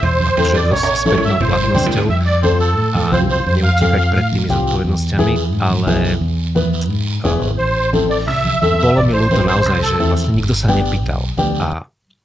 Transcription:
0.03 fingered electric bass E2, accordion C5, low conga, high timbale, long guiro
0.20 high conga
0.37 fingered electric bass E2, nylon-string guitar C4 E4 A4, high conga, high timbale, short guiro
0.54 accordion D5, high timbale, short guiro
0.71 fingered electric bass A1, accordion C#5, low conga, high timbale, long guiro
0.83 high timbale
1.05 nylon-string guitar C#4 E4 A4, accordion C#5, high conga, high timbale, short guiro
1.18 low timbale
1.23 accordion E5, short guiro
1.29 low timbale
1.40 fingered electric bass G1, accordion C5, low conga, low timbale, long guiro
1.52 low timbale
1.63 low timbale
1.74 fingered electric bass D2, nylon-string guitar C4 D4 G4, high conga, low conga, low timbale, short guiro
1.86 low timbale
1.91 short guiro
1.98 low timbale
2.09 fingered electric bass F2, accordion E5, long guiro
2.26 accordion D5
2.42 nylon-string guitar C4 F4 A4, accordion C5, high conga, short guiro
2.60 accordion A4, short guiro
2.77 fingered electric bass A2, long guiro
2.95 accordion A4, high conga
3.12 fingered electric bass C2, nylon-string guitar C4 F4 G4, accordion C5, high conga, short guiro
3.30 accordion C5, short guiro
3.46 fingered electric bass F2, accordion C5, long guiro
3.63 accordion F5
3.81 nylon-string guitar C4 F4 A4, high conga, short guiro
3.98 short guiro
4.15 fingered electric bass A2, long guiro
4.32 high conga
4.49 fingered electric bass C2, nylon-string guitar C4 F4 G4, high conga, short guiro
4.67 short guiro
4.84 fingered electric bass E2, long guiro
5.18 nylon-string guitar B3 E4 G#4, high conga, short guiro
5.36 short guiro
5.53 fingered electric bass G#2, long guiro
5.70 high conga
5.86 fingered electric bass B1, nylon-string guitar B3 E4 G#4, high conga, short guiro
6.05 short guiro
6.21 fingered electric bass E2, long guiro
6.55 nylon-string guitar B3 E4 B4, high conga, short guiro
6.73 short guiro
6.90 fingered electric bass G#2, long guiro
7.24 fingered electric bass E1, nylon-string guitar B3 E4 G#4, high conga, short guiro
7.42 fingered electric bass G#1, short guiro
7.58 fingered electric bass A1, accordion C5, long guiro
7.93 nylon-string guitar C4 E4 A4, high conga, short guiro
8.10 accordion D5, short guiro
8.27 fingered electric bass C2, accordion E5, long guiro
8.45 high conga
8.61 fingered electric bass E2, nylon-string guitar C4 E4 A4, accordion E5, high conga, short guiro
8.80 short guiro
8.96 fingered electric bass A1, accordion D5, long guiro
9.13 accordion C5
9.31 nylon-string guitar C4 E4 B4, high conga, short guiro
9.48 accordion C5, short guiro
9.66 fingered electric bass C2, long guiro
9.82 accordion A4
9.99 fingered electric bass E2, nylon-string guitar C4 E4 A4, high conga, short guiro
10.17 short guiro
10.34 fingered electric bass G1, long guiro
10.68 nylon-string guitar B3 D4 G4, high conga, short guiro
10.85 short guiro
11.03 fingered electric bass B1, long guiro
11.37 fingered electric bass D2, nylon-string guitar B3 D4 G4, high conga, short guiro
11.55 short guiro

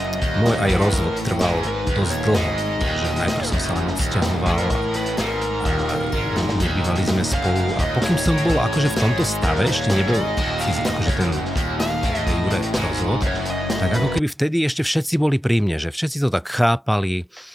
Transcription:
Already playing: picked electric bass F#1, overdriven electric guitar F#2, tonewheel organ F#3 D#4 D#5 A#5, lead electric guitar D#5
0.21 picked electric bass D#1, overdriven electric guitar D#2, kick, closed hi-hat, tambourine
0.46 snare, closed hi-hat, tambourine
0.67 picked electric bass A1, overdriven electric guitar A2, lead electric guitar B4, kick, closed hi-hat, tambourine
0.82 closed hi-hat
0.93 lead electric guitar A#4, kick, closed hi-hat, tambourine
1.16 closed hi-hat, tambourine
1.28 closed hi-hat
1.39 picked electric bass G#1, overdriven electric guitar G#2, snare, closed hi-hat, tambourine
1.63 lead electric guitar B4, closed hi-hat
1.87 picked electric bass D#1, overdriven electric guitar D#2, kick, closed hi-hat
2.02 lead electric guitar A#4
2.10 lead electric guitar C#5, closed hi-hat, tambourine
2.34 picked electric bass G#1, overdriven electric guitar G#2, lead electric guitar D#5, snare, closed hi-hat, tambourine
2.58 closed hi-hat, tambourine
2.80 picked electric bass D#1, overdriven electric guitar D#2, kick, crash, tambourine
3.04 closed hi-hat, tambourine
3.17 closed hi-hat
3.28 snare, closed hi-hat, tambourine
3.52 picked electric bass F#1, overdriven electric guitar F#2, kick, closed hi-hat
3.64 closed hi-hat
3.75 closed hi-hat
3.87 snare
3.98 picked electric bass D#1, overdriven electric guitar D#2, kick, closed hi-hat, tambourine
4.22 snare, closed hi-hat, tambourine
4.46 picked electric bass A1, overdriven electric guitar A2, lead electric guitar A#4, kick, closed hi-hat, tambourine
4.58 closed hi-hat
4.70 kick, closed hi-hat, tambourine
4.94 lead electric guitar B4, closed hi-hat, tambourine
5.06 closed hi-hat
5.17 picked electric bass G#1, overdriven electric guitar G#2, lead electric guitar A#4, snare, closed hi-hat, tambourine
5.41 closed hi-hat, tambourine
5.65 picked electric bass D#1, overdriven electric guitar D#2, kick, closed hi-hat
5.78 snare
5.89 closed hi-hat, tambourine
6.12 picked electric bass G#1, overdriven electric guitar G#2, kick, tambourine
6.36 snare, tambourine
6.49 snare
6.60 picked electric bass D#1, overdriven electric guitar D#2, kick, closed hi-hat, crash, tambourine
6.84 closed hi-hat, tambourine
6.95 closed hi-hat
7.07 snare, closed hi-hat, tambourine
7.31 picked electric bass F#1, overdriven electric guitar F#2, lead electric guitar F5, kick, closed hi-hat
7.44 closed hi-hat
7.55 closed hi-hat
7.68 snare
7.79 picked electric bass D#1, overdriven electric guitar D#2, lead electric guitar D#5, kick, closed hi-hat, tambourine
8.02 lead electric guitar C#5, snare, closed hi-hat, tambourine
8.25 picked electric bass A1, overdriven electric guitar A2, kick, closed hi-hat, tambourine
8.38 closed hi-hat
8.50 kick, closed hi-hat, tambourine
8.72 closed hi-hat, tambourine
8.85 closed hi-hat
8.96 picked electric bass G#1, overdriven electric guitar G#2, snare, closed hi-hat, tambourine
9.20 closed hi-hat
9.43 picked electric bass D#1, overdriven electric guitar D#2, lead electric guitar A#4, kick, closed hi-hat
9.55 snare
9.66 lead electric guitar C#5, closed hi-hat, tambourine
9.90 picked electric bass G#1, overdriven electric guitar G#2, snare, closed hi-hat, tambourine
10.12 lead electric guitar D#5, closed hi-hat, tambourine
10.37 picked electric bass D#1, overdriven electric guitar D#2, kick, tambourine, crash
10.60 lead electric guitar F5, closed hi-hat, tambourine
10.73 closed hi-hat
10.85 lead electric guitar D#5, snare, closed hi-hat, tambourine
11.08 picked electric bass F#1, overdriven electric guitar F#2, lead electric guitar C#5, kick, closed hi-hat
11.20 closed hi-hat
11.32 closed hi-hat
11.45 snare
11.56 picked electric bass D#1, overdriven electric guitar D#2, kick, closed hi-hat, tambourine
11.80 lead electric guitar F5, snare, closed hi-hat, tambourine
12.03 picked electric bass A1, overdriven electric guitar A2, kick, closed hi-hat, tambourine
12.15 closed hi-hat
12.25 lead electric guitar D#5, kick, closed hi-hat, tambourine
12.50 closed hi-hat, tambourine
12.62 closed hi-hat
12.74 picked electric bass G#1, overdriven electric guitar G#2, snare, closed hi-hat, tambourine
12.98 closed hi-hat, tambourine
13.22 picked electric bass F#1, overdriven electric guitar F#2, kick, closed hi-hat, tambourine
13.27 lead electric guitar C#5
13.34 snare
13.45 closed hi-hat, tambourine
13.50 lead electric guitar D#5
13.70 snare, closed hi-hat, tambourine
13.94 lead electric guitar B4, closed hi-hat, tambourine

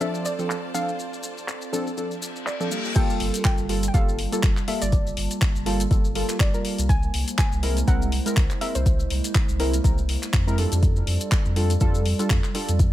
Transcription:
Already playing: ambient pad C4 A4 D5 F5, string section F4 C5 D5 A5
0.00 synth keys F3 C4 D4 A4, synth pluck E5, closed hi-hat, maracas
0.14 maracas
0.25 synth pluck D5, maracas
0.39 synth keys F3 C4 D4 A4, closed hi-hat, maracas
0.50 clap, closed hi-hat, maracas
0.74 synth keys F3 C4 D4 A4, synth pluck F5, maracas
0.88 closed hi-hat, maracas
0.99 closed hi-hat, maracas
1.13 maracas
1.23 maracas
1.37 closed hi-hat, maracas
1.48 clap, closed hi-hat, maracas
1.61 maracas
1.72 synth keys F3 C4 D4 A4, maracas
1.87 closed hi-hat, maracas
1.97 synth keys F3 C4 D4 A4, closed hi-hat, reverse cymbal, maracas
2.11 maracas
2.22 maracas
2.36 closed hi-hat, maracas
2.47 synth pluck D5, clap, closed hi-hat, maracas
2.60 synth keys F3 C4 D4 A4, maracas
2.71 synth keys G3 A#3 F4 A4, maracas
2.85 closed hi-hat, maracas
2.95 synth keys G3 A#3 F4 A4, ambient pad G3 A#3 F4 A5, synth pluck G5, kick, closed hi-hat, crash, maracas
3.10 maracas
3.20 sub bass G1, open hi-hat
3.34 closed hi-hat, maracas
3.45 synth pluck G5, kick, clap, closed hi-hat, maracas
3.58 sub bass G1, maracas
3.69 synth keys G3 A#3 F4 A4, open hi-hat
3.83 closed hi-hat, maracas
3.88 synth pluck G5
3.94 sub bass G1, synth keys G3 A#3 F4 A4, synth pluck F5, kick, closed hi-hat, maracas
4.09 maracas
4.19 open hi-hat
4.32 synth keys G3 A#3 F4 A4, closed hi-hat, maracas
4.43 sub bass G1, kick, clap, closed hi-hat, maracas
4.57 clap, maracas
4.68 synth keys G3 A#3 F4 A4, synth pluck E5, open hi-hat
4.82 sub bass G1, synth pluck D5, closed hi-hat, maracas
4.92 kick, closed hi-hat, maracas
5.07 maracas
5.17 sub bass G1, open hi-hat
5.31 closed hi-hat, maracas
5.41 kick, clap, closed hi-hat, maracas
5.55 sub bass G1, maracas
5.66 synth keys G3 A#3 F4 A4, open hi-hat
5.80 closed hi-hat, maracas
5.91 sub bass G1, synth keys G3 A#3 F4 A4, kick, closed hi-hat, maracas
6.05 maracas
6.15 synth keys G3 A#3 F4 A4, open hi-hat
6.29 clap, closed hi-hat, maracas
6.40 sub bass G1, synth pluck D5, kick, clap, closed hi-hat, maracas
6.53 synth keys G3 A#3 F4 A#4, maracas
6.65 open hi-hat
6.78 sub bass C2, closed hi-hat, maracas
6.89 ambient pad G#3 E4 C5, synth pluck G#5, kick, closed hi-hat, maracas
7.03 maracas
7.14 sub bass C2, open hi-hat
7.28 closed hi-hat, maracas
7.38 synth pluck G#5, kick, clap, closed hi-hat, maracas
7.52 sub bass C2, maracas
7.63 synth keys G#3 C4 E4 A#4, open hi-hat
7.77 closed hi-hat, maracas
7.87 sub bass C2, synth keys G#3 C4 E4 A#4, synth pluck F#5, kick, closed hi-hat, maracas
8.02 maracas
8.12 open hi-hat
8.26 synth keys G#3 C4 E4 A#4, closed hi-hat, maracas
8.37 sub bass C2, kick, clap, closed hi-hat, maracas
8.51 clap, maracas
8.61 synth keys G#3 C4 E4 A#4, synth pluck E5, open hi-hat
8.75 sub bass C2, synth pluck C5, closed hi-hat, maracas
8.86 kick, closed hi-hat, maracas
8.99 maracas
9.10 sub bass C2, open hi-hat
9.24 closed hi-hat, maracas
9.34 kick, clap, closed hi-hat, maracas
9.49 sub bass C2, maracas
9.59 synth keys G#3 C4 E4 A#4, open hi-hat
9.73 closed hi-hat, maracas
9.84 sub bass C2, synth keys G#3 C4 E4 A#4, kick, closed hi-hat, maracas
9.98 maracas
10.09 open hi-hat
10.23 clap, closed hi-hat, maracas
10.33 sub bass F2, kick, clap, closed hi-hat, maracas
10.47 synth keys G#3 C4 E4 A#4, maracas
10.57 synth keys G3 D4 F4 A4, ambient pad G3 F4 A4 D5, open hi-hat
10.72 sub bass F2, closed hi-hat, maracas
10.83 kick, closed hi-hat, maracas
10.96 maracas
11.07 sub bass F2, open hi-hat
11.21 closed hi-hat, maracas
11.32 kick, clap, closed hi-hat, maracas
11.45 sub bass F2, maracas
11.56 synth keys G3 D4 F4 A4, open hi-hat
11.70 closed hi-hat, maracas
11.80 sub bass F2, synth keys G3 D4 F4 A4, kick, closed hi-hat, maracas
11.95 maracas
12.06 open hi-hat
12.19 synth keys G3 D4 F4 A4, closed hi-hat, maracas
12.30 sub bass F2, kick, clap, closed hi-hat, maracas
12.44 clap, maracas
12.54 synth keys G3 D4 F4 A4, open hi-hat
12.68 sub bass F2, closed hi-hat, maracas
12.79 kick, closed hi-hat, maracas

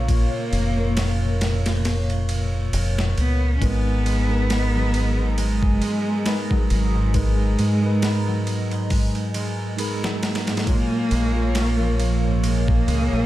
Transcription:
Already playing: fingered electric bass A#1, tine electric piano A#2 A#3 F4 C#5, analog synth pad A#4 C#5 F5 C#6
0.08 tine electric piano A#2 A#3 F4 C#5, cello A#3, kick, ride
0.53 fingered electric bass F1, ride
0.76 tine electric piano A#2 A#3 F4
0.80 tine electric piano A#4
0.97 snare, ride
1.41 snare, ride
1.66 snare, ride
1.85 snare, ride
2.10 ride
2.29 ride
2.73 fingered electric bass F1, ride
2.99 snare
3.18 fingered electric bass C#2, cello B3, ride
3.57 tine electric piano G#3, cello C#4, analog synth pad G#4 D#5
3.61 fingered electric bass G#1, harp G#3, cello B3, tine electric piano D#4 A#4 B4, analog synth pad A#5, kick, ride
4.05 harp G#3, ride
4.28 tine electric piano G#3 D#4 A#4
4.32 tine electric piano B4
4.50 harp B3, snare, ride
4.75 harp F#3
4.94 ride
5.19 harp G#2
5.38 harp G#3, cello G#3, ride
5.63 kick
5.82 harp G#3, ride
6.25 tine electric piano G#3 D#4 A#4 B4, harp B3, snare, ride
6.50 harp F#3, kick
6.70 fingered electric bass G#1, cello F#3, ride
6.94 harp G#2
7.14 tine electric piano G#3 D#4 A#4 B4, harp G#3, cello G#3, kick, ride
7.59 fingered electric bass G#2, harp G#3, ride
7.81 tine electric piano G#3 D#4 A#4
7.86 tine electric piano B4
8.02 harp B3, snare, ride
8.28 harp F#3
8.47 ride
8.71 harp G#2, ride
8.90 harp G#3, kick, open hi-hat
9.15 ride
9.34 harp G#3, ride
9.77 tine electric piano G#3 D#4 G#4 A#4, harp B3, ride
10.03 harp F#3, snare
10.23 cello A#3, snare, ride
10.35 snare, ride
10.47 harp G#2, snare, ride
10.57 snare, ride
10.66 tine electric piano A#2 A#3 F4 C#5, harp G#3, analog synth pad A#4 C#5 F5 C#6, kick, ride
11.11 fingered electric bass A#1, harp G#3, ride
11.33 tine electric piano A#2 A#3 F4
11.37 tine electric piano A#4
11.55 harp A#3, snare, ride
11.80 harp F3
12.00 ride
12.24 harp G#2
12.43 harp G#3, cello A#3, analog synth pad D#6, ride
12.68 kick
12.87 fingered electric bass C#2, harp G#3, ride
13.13 fingered electric bass A#1

